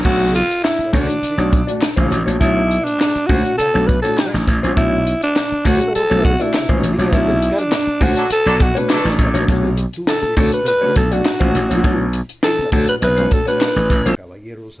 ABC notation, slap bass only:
X:1
M:4/4
L:1/16
Q:1/4=102
K:Bm
V:1 name="Slap bass" clef=bass
B,,,3 z3 D,, z2 B,,,2 z2 A,,, A,,, ^A,,, | B,,,3 z3 D,, z2 B,,,2 z2 A,,, A,,, ^A,,, | B,,,3 z3 D,, z2 B,,,2 z2 A,,, A,,, ^A,,, | B,,,3 z3 D,, z2 B,,,2 z2 A,,, A,,, ^A,,, |
B,,,3 z3 D,, z3 B,,,2 z A,,, A,,, ^A,,, | B,,,3 z3 D,, z B,,,2 z3 A,,, A,,, ^A,,, |]